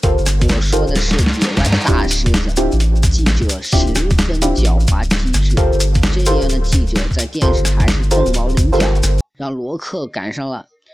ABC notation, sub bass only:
X:1
M:4/4
L:1/16
Q:"Swing 16ths" 1/4=130
K:Gdor
V:1 name="Sub bass" clef=bass
G,,, G,,,6 D,,,3 z3 F,,, G,, z | D,,, D,,,6 A,,,6 z3 | D,,, D,,,6 A,,,3 D,,,4 G,,,2 | G,,, G,,,6 D,,,6 z3 |
G,,, G,,,6 D,,,3 G,,,4 G,,,2 |]